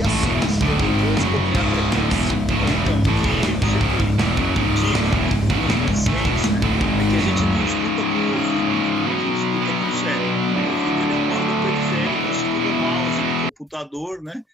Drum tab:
CC |----------------|x---------------|----------------|----------------|
HH |o-o-o-o-o-o-o---|--o-o-o-o-o-o-o-|o-o-o---o-o-o-o-|o-o-o-o-o-o-o-o-|
SD |----oo------o---|----o-------o---|-o--o-------o---|----oo------o---|
T1 |--------------o-|----------------|----------------|----------------|
FT |----------------|----------------|----------------|----------------|
BD |o-o---o-o-------|o-----o-o-o---o-|o-o---o-o-o---o-|o-----o-o-o---o-|

CC |----------------|----------------|----------------|----------------|
HH |o-o-o-o-o-o-----|----------------|----------------|----------------|
SD |-o--o-------o---|----------------|----------------|----------------|
T1 |----------------|----------------|----------------|----------------|
FT |--------------o-|----------------|----------------|----------------|
BD |o-o---o-o-------|----------------|----------------|----------------|

CC |----------------|
HH |----------------|
SD |----------------|
T1 |----------------|
FT |----------------|
BD |----------------|